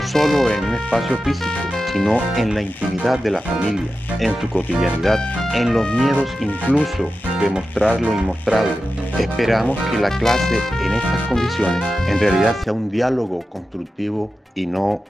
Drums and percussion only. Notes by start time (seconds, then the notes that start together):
0.29 high conga, high timbale, short guiro
0.45 high timbale, short guiro
0.62 high conga, high timbale, long guiro
0.93 high conga, high timbale, short guiro
1.08 high timbale, short guiro
1.24 high conga, high timbale, long guiro
1.55 high conga, high timbale, short guiro
1.71 high timbale, short guiro
1.87 high conga, high timbale, long guiro
2.18 high conga, high timbale, low timbale, short guiro
2.35 high timbale, short guiro
2.51 high conga, high timbale, long guiro
2.82 high conga, high timbale, short guiro
2.98 high timbale, short guiro
3.14 high conga, high timbale, long guiro
3.45 high conga, high timbale, low timbale, short guiro
3.62 high timbale, short guiro
3.77 high conga, high timbale, long guiro
4.09 high conga, high timbale, short guiro
4.24 high timbale, short guiro
4.40 high conga, high timbale, long guiro
4.71 high conga, high timbale, low timbale, short guiro
4.87 high timbale, short guiro
5.02 high conga, high timbale, long guiro
5.34 high conga, high timbale, short guiro
5.50 high timbale, short guiro
5.65 high conga, high timbale, long guiro
5.98 high conga, high timbale, short guiro
6.13 high timbale, short guiro
6.29 high conga, high timbale, long guiro
6.61 high conga, high timbale, short guiro
6.77 high timbale, short guiro
6.92 high conga, high timbale, long guiro
7.24 high conga, high timbale, low timbale, short guiro
7.40 high timbale, short guiro
7.56 high conga, high timbale, long guiro
7.88 high conga, high timbale, short guiro
8.03 high timbale, short guiro
8.18 high conga, high timbale, long guiro
8.50 high conga, high timbale, short guiro
8.66 high timbale, short guiro
8.82 high conga, high timbale, long guiro
8.98 high timbale
9.13 high conga, low timbale, short guiro
9.31 short guiro
9.44 high conga, low timbale, long guiro
9.60 low timbale
9.76 high conga, low timbale, short guiro
9.92 low timbale, short guiro
10.07 high conga, long guiro
10.39 high conga, short guiro
10.54 short guiro
10.71 high conga, low conga, long guiro
11.02 high conga, short guiro
11.17 short guiro
11.33 high conga, low conga, long guiro
11.65 high conga, short guiro
11.81 short guiro
11.96 high conga, low conga, long guiro
12.27 high conga, low conga, short guiro
12.43 short guiro
12.59 long guiro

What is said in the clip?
solo en un espacio físico, sino en la intimidad de la familia, en su cotidianidad, en los miedos incluso de mostrar lo inmostrable. Esperamos que la clase en estas condiciones en realidad sea un diálogo constructivo y no